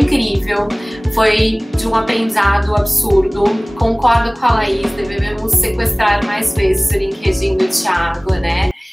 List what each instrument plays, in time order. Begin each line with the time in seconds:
0.00 sub bass E1, grand piano D3 F#3 A3 B3, nylon-string guitar F#4, kick, closed hi-hat
0.22 closed hi-hat
0.35 kick, closed hi-hat
0.53 sub bass D1, grand piano D3 F#3 A3 B3, closed hi-hat
0.70 cross-stick, snare, closed hi-hat
0.91 sub bass E1, closed hi-hat
1.04 sub bass E1, nylon-string guitar A4, kick, closed hi-hat
1.26 closed hi-hat
1.39 kick, closed hi-hat
1.60 snare, closed hi-hat
1.72 sub bass E1, grand piano D3 F#3 A3 B3, nylon-string guitar E4, kick, closed hi-hat
1.94 closed hi-hat
2.07 cross-stick, snare, closed hi-hat
2.29 closed hi-hat
2.42 sub bass C#2, closed hi-hat
2.62 closed hi-hat
2.76 sub bass F#1, grand piano C#3 E3 G#3 B3, kick, closed hi-hat
2.98 closed hi-hat
3.11 nylon-string guitar F#4, kick, closed hi-hat
3.30 sub bass E1, grand piano C#3 E3 G#3 B3, closed hi-hat
3.46 cross-stick, snare, closed hi-hat
3.67 sub bass F#1, closed hi-hat
3.80 sub bass F#1, kick, closed hi-hat
4.02 closed hi-hat
4.14 kick, closed hi-hat
4.35 closed hi-hat
4.49 sub bass F#1, grand piano C#3 E3 G#3 C4, kick, closed hi-hat
4.59 grand piano C#4
4.70 sub bass E1, snare, closed hi-hat
4.83 sub bass E1, grand piano A#3 F#4, cross-stick, snare, closed hi-hat
5.04 grand piano B3 G#4, closed hi-hat
5.18 sub bass F#1, kick, closed hi-hat
5.38 grand piano G#3 E4, closed hi-hat
5.51 sub bass B1, grand piano E3 F#3 A3 C#4, nylon-string guitar F#4, kick, closed hi-hat
5.74 closed hi-hat
5.86 kick, closed hi-hat
6.07 sub bass A1, grand piano E3 F#3 A3 C4, closed hi-hat
6.18 grand piano C#4, cross-stick
6.22 snare, closed hi-hat
6.42 sub bass B1, closed hi-hat
6.55 sub bass B1, nylon-string guitar A4, kick, closed hi-hat
6.78 closed hi-hat
6.90 kick, closed hi-hat
7.11 snare, closed hi-hat
7.24 sub bass B1, grand piano E3 F#3 A3 C#4, nylon-string guitar E4, kick, closed hi-hat
7.46 closed hi-hat
7.59 cross-stick, snare, closed hi-hat
7.81 closed hi-hat
7.94 sub bass F#1, closed hi-hat
8.14 closed hi-hat
8.27 sub bass B1, grand piano E3 F#3 A3 C#4, kick, closed hi-hat
8.50 closed hi-hat
8.62 nylon-string guitar F#4, kick, closed hi-hat